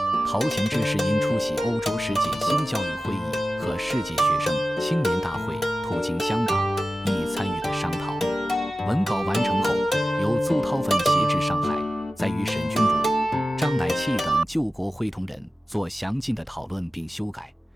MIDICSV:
0, 0, Header, 1, 3, 480
1, 0, Start_track
1, 0, Key_signature, -2, "minor"
1, 0, Tempo, 577478
1, 1564, Time_signature, 4, 2, 24, 8
1, 6357, Tempo, 567644
1, 12094, End_track
2, 0, Start_track
2, 0, Title_t, "Bouzouki"
2, 0, Program_c, 0, 25
2, 0, Note_on_c, 0, 74, 87
2, 318, Note_off_c, 0, 74, 0
2, 340, Note_on_c, 0, 72, 86
2, 413, Note_off_c, 0, 72, 0
2, 424, Note_on_c, 0, 72, 74
2, 467, Note_off_c, 0, 72, 0
2, 477, Note_on_c, 0, 72, 76
2, 537, Note_off_c, 0, 72, 0
2, 547, Note_on_c, 0, 72, 59
2, 607, Note_off_c, 0, 72, 0
2, 617, Note_on_c, 0, 72, 68
2, 674, Note_off_c, 0, 72, 0
2, 684, Note_on_c, 0, 72, 59
2, 756, Note_off_c, 0, 72, 0
2, 823, Note_on_c, 0, 72, 91
2, 1309, Note_on_c, 0, 70, 79
2, 1329, Note_off_c, 0, 72, 0
2, 1540, Note_off_c, 0, 70, 0
2, 1545, Note_on_c, 0, 75, 101
2, 1787, Note_off_c, 0, 75, 0
2, 1790, Note_on_c, 0, 74, 78
2, 1854, Note_off_c, 0, 74, 0
2, 1864, Note_on_c, 0, 74, 59
2, 1923, Note_off_c, 0, 74, 0
2, 1933, Note_on_c, 0, 74, 73
2, 1996, Note_off_c, 0, 74, 0
2, 2006, Note_on_c, 0, 74, 68
2, 2068, Note_off_c, 0, 74, 0
2, 2078, Note_on_c, 0, 74, 72
2, 2137, Note_off_c, 0, 74, 0
2, 2147, Note_on_c, 0, 74, 59
2, 2218, Note_off_c, 0, 74, 0
2, 2287, Note_on_c, 0, 72, 81
2, 2761, Note_off_c, 0, 72, 0
2, 2771, Note_on_c, 0, 72, 79
2, 3244, Note_on_c, 0, 70, 77
2, 3263, Note_off_c, 0, 72, 0
2, 3469, Note_off_c, 0, 70, 0
2, 3474, Note_on_c, 0, 74, 105
2, 3706, Note_off_c, 0, 74, 0
2, 3710, Note_on_c, 0, 72, 76
2, 4164, Note_off_c, 0, 72, 0
2, 4196, Note_on_c, 0, 70, 90
2, 4646, Note_off_c, 0, 70, 0
2, 4673, Note_on_c, 0, 70, 83
2, 5123, Note_off_c, 0, 70, 0
2, 5152, Note_on_c, 0, 69, 80
2, 5379, Note_off_c, 0, 69, 0
2, 5389, Note_on_c, 0, 67, 92
2, 5630, Note_on_c, 0, 69, 69
2, 5641, Note_off_c, 0, 67, 0
2, 5857, Note_off_c, 0, 69, 0
2, 5875, Note_on_c, 0, 70, 79
2, 6098, Note_off_c, 0, 70, 0
2, 6122, Note_on_c, 0, 69, 72
2, 6341, Note_off_c, 0, 69, 0
2, 6352, Note_on_c, 0, 67, 68
2, 6593, Note_on_c, 0, 69, 71
2, 6820, Note_off_c, 0, 69, 0
2, 6831, Note_on_c, 0, 70, 82
2, 7045, Note_off_c, 0, 67, 0
2, 7074, Note_on_c, 0, 66, 72
2, 7084, Note_off_c, 0, 70, 0
2, 7527, Note_off_c, 0, 66, 0
2, 7555, Note_on_c, 0, 67, 71
2, 7792, Note_on_c, 0, 69, 90
2, 7808, Note_off_c, 0, 67, 0
2, 8022, Note_off_c, 0, 69, 0
2, 8045, Note_on_c, 0, 70, 83
2, 8270, Note_off_c, 0, 70, 0
2, 8275, Note_on_c, 0, 72, 92
2, 9110, Note_off_c, 0, 72, 0
2, 9114, Note_on_c, 0, 74, 100
2, 9180, Note_off_c, 0, 74, 0
2, 9186, Note_on_c, 0, 72, 79
2, 9236, Note_off_c, 0, 72, 0
2, 9240, Note_on_c, 0, 74, 100
2, 10045, Note_off_c, 0, 74, 0
2, 10440, Note_on_c, 0, 72, 74
2, 10678, Note_off_c, 0, 72, 0
2, 10682, Note_on_c, 0, 74, 83
2, 10906, Note_off_c, 0, 74, 0
2, 10919, Note_on_c, 0, 69, 84
2, 11365, Note_off_c, 0, 69, 0
2, 11404, Note_on_c, 0, 70, 76
2, 11640, Note_on_c, 0, 72, 87
2, 11648, Note_off_c, 0, 70, 0
2, 11882, Note_off_c, 0, 72, 0
2, 11886, Note_on_c, 0, 74, 88
2, 12094, Note_off_c, 0, 74, 0
2, 12094, End_track
3, 0, Start_track
3, 0, Title_t, "Steel-string acoustic guitar"
3, 0, Program_c, 1, 25
3, 0, Note_on_c, 1, 43, 52
3, 99, Note_off_c, 1, 43, 0
3, 108, Note_on_c, 1, 58, 39
3, 113, Note_on_c, 1, 67, 46
3, 116, Note_on_c, 1, 62, 33
3, 499, Note_off_c, 1, 58, 0
3, 501, Note_off_c, 1, 62, 0
3, 501, Note_off_c, 1, 67, 0
3, 596, Note_on_c, 1, 50, 68
3, 1066, Note_off_c, 1, 50, 0
3, 1074, Note_on_c, 1, 58, 44
3, 1077, Note_on_c, 1, 62, 41
3, 1085, Note_on_c, 1, 67, 45
3, 1463, Note_off_c, 1, 58, 0
3, 1466, Note_off_c, 1, 62, 0
3, 1467, Note_off_c, 1, 67, 0
3, 1559, Note_on_c, 1, 45, 56
3, 2029, Note_off_c, 1, 45, 0
3, 2045, Note_on_c, 1, 60, 41
3, 2049, Note_on_c, 1, 63, 39
3, 2054, Note_on_c, 1, 69, 46
3, 2430, Note_off_c, 1, 60, 0
3, 2434, Note_off_c, 1, 63, 0
3, 2434, Note_off_c, 1, 69, 0
3, 2532, Note_on_c, 1, 45, 62
3, 2995, Note_off_c, 1, 45, 0
3, 3008, Note_on_c, 1, 60, 47
3, 3013, Note_on_c, 1, 69, 47
3, 3014, Note_on_c, 1, 63, 37
3, 3392, Note_off_c, 1, 60, 0
3, 3393, Note_off_c, 1, 63, 0
3, 3395, Note_off_c, 1, 69, 0
3, 3491, Note_on_c, 1, 50, 54
3, 3954, Note_off_c, 1, 50, 0
3, 3960, Note_on_c, 1, 62, 43
3, 3964, Note_on_c, 1, 66, 45
3, 3968, Note_on_c, 1, 69, 45
3, 4346, Note_off_c, 1, 62, 0
3, 4348, Note_off_c, 1, 66, 0
3, 4351, Note_off_c, 1, 69, 0
3, 4440, Note_on_c, 1, 45, 61
3, 4906, Note_off_c, 1, 45, 0
3, 4918, Note_on_c, 1, 62, 43
3, 4922, Note_on_c, 1, 66, 42
3, 4928, Note_on_c, 1, 69, 51
3, 5303, Note_off_c, 1, 62, 0
3, 5305, Note_off_c, 1, 66, 0
3, 5308, Note_off_c, 1, 69, 0
3, 5394, Note_on_c, 1, 43, 52
3, 5860, Note_off_c, 1, 43, 0
3, 5867, Note_on_c, 1, 55, 45
3, 5872, Note_on_c, 1, 58, 40
3, 5876, Note_on_c, 1, 62, 51
3, 6253, Note_off_c, 1, 55, 0
3, 6256, Note_off_c, 1, 58, 0
3, 6258, Note_off_c, 1, 62, 0
3, 6349, Note_on_c, 1, 50, 63
3, 6821, Note_off_c, 1, 50, 0
3, 6832, Note_on_c, 1, 55, 46
3, 6832, Note_on_c, 1, 58, 37
3, 6841, Note_on_c, 1, 62, 46
3, 7222, Note_off_c, 1, 55, 0
3, 7224, Note_off_c, 1, 58, 0
3, 7224, Note_off_c, 1, 62, 0
3, 7320, Note_on_c, 1, 43, 58
3, 7789, Note_off_c, 1, 43, 0
3, 7804, Note_on_c, 1, 55, 47
3, 7807, Note_on_c, 1, 58, 42
3, 7811, Note_on_c, 1, 62, 51
3, 8190, Note_off_c, 1, 55, 0
3, 8192, Note_off_c, 1, 58, 0
3, 8194, Note_off_c, 1, 62, 0
3, 8288, Note_on_c, 1, 50, 67
3, 8754, Note_off_c, 1, 50, 0
3, 8761, Note_on_c, 1, 55, 45
3, 8766, Note_on_c, 1, 58, 43
3, 8770, Note_on_c, 1, 62, 47
3, 9148, Note_off_c, 1, 55, 0
3, 9151, Note_off_c, 1, 62, 0
3, 9152, Note_off_c, 1, 58, 0
3, 9249, Note_on_c, 1, 50, 66
3, 9714, Note_off_c, 1, 50, 0
3, 9723, Note_on_c, 1, 57, 50
3, 9730, Note_on_c, 1, 62, 39
3, 9731, Note_on_c, 1, 66, 50
3, 10109, Note_off_c, 1, 57, 0
3, 10110, Note_off_c, 1, 62, 0
3, 10113, Note_off_c, 1, 66, 0
3, 10202, Note_on_c, 1, 45, 66
3, 10668, Note_off_c, 1, 45, 0
3, 10678, Note_on_c, 1, 57, 47
3, 10686, Note_on_c, 1, 66, 51
3, 10687, Note_on_c, 1, 62, 40
3, 11063, Note_off_c, 1, 57, 0
3, 11065, Note_off_c, 1, 62, 0
3, 11068, Note_off_c, 1, 66, 0
3, 11155, Note_on_c, 1, 48, 61
3, 11621, Note_off_c, 1, 48, 0
3, 11632, Note_on_c, 1, 60, 47
3, 11637, Note_on_c, 1, 63, 42
3, 11643, Note_on_c, 1, 67, 46
3, 12016, Note_off_c, 1, 60, 0
3, 12019, Note_off_c, 1, 63, 0
3, 12020, Note_off_c, 1, 67, 0
3, 12094, End_track
0, 0, End_of_file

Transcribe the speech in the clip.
陶行知是因出席欧洲世界新教育会议和世界学生青年大会，途经香港，亦参与了商讨。文稿完成后，由邹韬奋携至上海，再与沈钧儒、张乃器等救国会同仁做详尽的讨论并修改，